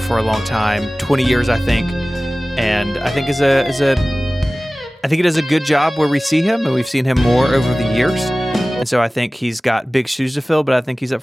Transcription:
0.00 1.20 F#1 loud
0.00 1.64 F#3 medium
0.00 0.31 A#3 medium
0.00 0.78 C#4 soft
0.00 1.20 C#4 soft
0.00 0.77 F#4 soft
0.00 1.69 F#4 medium
0.00 0.35 C5 medium
0.32 1.23 A#3 medium
0.32 1.66 A#4 soft
0.32 1.25 C#5 medium
0.32 cross-stick medium
0.32 closed hi-hat medium
0.77 2.15 C#4 medium
0.77 1.67 F#4 soft
0.77 closed hi-hat soft
1.24 1.67 F#1 medium
1.24 1.69 A#3 medium
1.24 1.68 C#4 soft
1.24 3.13 C5 medium
1.24 closed hi-hat soft
1.68 3.94 F1 medium
1.68 4.39 F3 medium
1.68 3.06 G#3 medium
1.68 2.60 F4 medium
1.68 kick loud
1.68 closed hi-hat medium
2.14 3.93 C4 soft
2.14 3.51 C4 soft
2.14 closed hi-hat soft
2.61 3.50 F4 soft
2.61 4.52 F4 medium
2.61 closed hi-hat soft
3.05 3.96 G#3 medium
3.05 4.39 G#4 soft
3.05 3.74 F5 medium
3.05 cross-stick medium
3.05 closed hi-hat medium
3.51 4.52 C4 soft
3.51 4.40 F4 medium
3.51 closed hi-hat soft
3.74 3.97 D#5 medium
3.97 4.40 F#1 medium
3.97 4.52 G#3 soft
3.97 4.41 C4 medium
3.97 4.85 D#5 medium
3.97 kick medium
3.97 closed hi-hat soft
4.43 kick loud
4.43 crash medium
5.36 5.77 C5 medium
5.80 6.79 C#5 medium
7.16 8.83 B1 loud
7.16 8.83 B2 medium
7.16 8.83 D#3 medium
7.16 8.83 F#4 loud
7.16 8.06 F#4 medium
7.16 8.50 C#5 medium
7.16 kick loud
7.16 crash loud
7.39 8.06 F#3 soft
7.62 8.52 B3 medium
7.62 8.83 D#4 medium
7.62 closed hi-hat medium
7.86 8.29 F#4 medium
8.07 8.52 F#3 medium
8.07 8.83 F#4 medium
8.07 closed hi-hat medium
8.31 8.83 F#4 soft
8.53 8.83 F#3 medium
8.53 8.83 B3 medium
8.53 8.83 D#5 medium
8.53 snare loud
8.53 closed hi-hat loud
8.76 8.83 B4 medium

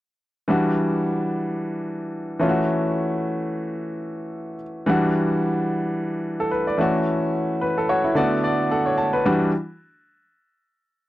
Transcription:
0.48 2.36 E3 medium
0.48 2.37 G3 medium
0.48 2.37 D4 medium
0.48 2.38 F#4 medium
2.39 4.55 E3 medium
2.39 4.56 A3 medium
2.39 4.56 C#4 medium
2.39 2.49 F4 medium
2.49 4.60 F#4 medium
4.86 6.74 E3 medium
4.86 6.75 G3 medium
4.86 6.76 D4 medium
4.86 6.76 F#4 medium
6.40 6.51 A4 medium
6.51 6.66 B4 medium
6.67 6.93 D5 medium
6.78 8.12 E3 medium
6.78 8.13 A3 medium
6.78 8.13 C#4 medium
6.78 7.60 F#4 medium
7.61 7.76 B4 medium
7.78 7.88 A4 medium
7.89 8.03 F#4 medium
7.89 8.14 C#5 medium
8.04 8.30 E4 medium
8.15 9.23 D3 medium
8.15 9.23 A3 medium
8.15 9.24 B3 medium
8.15 9.24 F#4 medium
8.15 8.42 D5 medium
8.44 8.69 D5 medium
8.71 8.86 A4 medium
8.71 8.96 F#5 medium
8.86 9.12 C#5 medium
8.97 9.23 A5 medium
9.13 9.39 B4 medium
9.25 9.51 E3 medium
9.25 9.51 G3 medium
9.25 9.51 D4 medium
9.25 9.51 F#4 medium

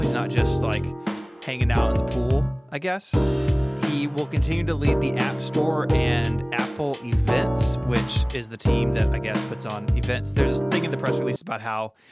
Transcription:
0.03 0.35 C3 medium
0.03 0.35 G3 medium
0.03 0.36 D4 medium
0.03 0.36 D#4 medium
0.03 0.36 F4 medium
0.03 0.36 A#4 medium
0.03 open hi-hat medium
0.37 0.85 F1 loud
0.37 1.75 F3 medium
0.37 1.76 D#4 medium
0.37 1.76 G4 medium
0.37 1.76 G#4 medium
0.37 1.76 A#4 loud
0.37 kick loud
0.37 closed hi-hat medium
0.73 closed hi-hat medium
1.07 snare loud
1.07 clap medium
1.07 closed hi-hat loud
1.42 closed hi-hat medium
1.61 1.74 G#1 medium
1.61 kick medium
1.75 2.23 B1 loud
1.75 2.45 B2 medium
1.75 2.45 F#3 medium
1.75 2.45 D4 medium
1.75 2.45 E4 medium
1.75 2.45 A4 medium
1.75 2.46 C#5 loud
1.75 kick medium
1.75 closed hi-hat medium
1.95 kick medium
2.11 closed hi-hat medium
2.30 2.43 C2 medium
2.30 kick medium
3.14 3.61 C2 loud
3.14 4.75 C3 medium
3.14 4.75 G3 medium
3.14 4.75 D4 medium
3.14 4.75 D#4 medium
3.14 4.75 F4 medium
3.14 4.76 A#4 loud
3.14 kick loud
3.14 closed hi-hat medium
3.14 crash loud
3.48 kick loud
3.48 closed hi-hat medium
3.83 snare loud
3.83 clap medium
3.83 closed hi-hat loud
4.18 closed hi-hat medium
4.37 4.50 A#1 medium
4.37 kick medium
4.51 4.82 G1 medium
4.51 closed hi-hat medium
4.85 5.51 C3 medium
4.85 5.51 G3 medium
4.85 5.51 D4 medium
4.85 5.51 D#4 medium
4.85 5.51 F4 medium
4.85 5.52 A#4 loud
4.85 kick loud
4.85 closed hi-hat medium
5.20 snare loud
5.20 clap medium
5.20 closed hi-hat loud
5.54 5.87 C3 medium
5.54 5.87 G3 medium
5.54 5.87 D4 medium
5.54 5.87 D#4 medium
5.54 5.88 F4 medium
5.54 5.88 A#4 medium
5.54 closed hi-hat medium
5.89 6.37 F1 loud
5.89 7.27 F3 medium
5.89 7.27 D#4 medium
5.89 7.28 G4 medium
5.89 7.28 G#4 medium
5.89 7.28 A#4 loud
5.89 kick loud
5.89 closed hi-hat medium
6.25 closed hi-hat medium
6.59 snare loud
6.59 clap medium
6.59 closed hi-hat loud
6.94 closed hi-hat medium
7.12 7.25 G#1 medium
7.12 kick medium
7.27 7.75 B1 loud
7.27 8.24 B2 medium
7.27 8.24 F#3 medium
7.27 8.24 D4 medium
7.27 8.24 E4 medium
7.27 8.25 A4 medium
7.27 8.25 C#5 loud
7.27 closed hi-hat medium
7.61 kick loud
7.61 closed hi-hat medium
7.82 7.95 C2 medium
7.96 snare loud
7.96 clap medium
7.96 closed hi-hat loud
8.16 kick loud
8.30 closed hi-hat medium
8.65 9.13 C2 loud
8.65 10.26 C3 loud
8.65 10.27 G3 medium
8.65 10.27 D4 medium
8.65 10.27 D#4 medium
8.65 10.27 F4 medium
8.65 10.27 A#4 loud
8.65 kick loud
8.65 closed hi-hat medium
9.00 kick loud
9.00 closed hi-hat medium
9.35 snare loud
9.35 clap medium
9.35 closed hi-hat medium
9.70 closed hi-hat medium
9.88 10.01 A#1 medium
9.88 kick medium
10.03 10.34 G1 loud
10.03 closed hi-hat medium
10.37 11.02 C3 medium
10.37 11.03 G3 medium
10.37 11.03 D4 medium
10.37 11.03 D#4 medium
10.37 11.03 F4 medium
10.37 11.03 A#4 loud
10.37 kick loud
10.37 closed hi-hat medium
10.72 snare loud
10.72 clap medium
10.72 closed hi-hat loud
11.06 11.36 C3 medium
11.06 11.36 G3 medium
11.06 11.36 D4 medium
11.06 11.36 D#4 medium
11.06 11.36 F4 medium
11.06 11.36 A#4 medium
11.06 closed hi-hat medium

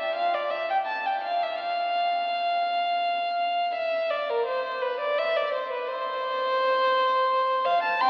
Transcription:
0.00 0.15 E5 medium
0.15 0.33 F5 medium
0.34 0.52 D5 medium
0.51 0.69 E5 medium
0.70 0.77 G5 medium
0.86 1.04 A5 medium
1.06 1.24 G5 medium
1.24 1.42 F5 medium
1.43 1.61 E5 medium
1.60 3.71 F5 medium
3.74 4.10 E5 medium
4.10 4.28 D5 medium
4.30 4.47 A#4 medium
4.45 4.81 C5 medium
4.81 5.00 B4 medium
5.00 5.18 D5 medium
5.18 5.36 E5 medium
5.36 5.54 D5 medium
5.54 5.71 C5 medium
5.72 5.89 B4 medium
5.88 7.65 C5 medium
7.65 7.83 F5 medium
7.82 8.00 A5 medium
8.00 8.09 G5 medium
8.00 8.09 C6 medium

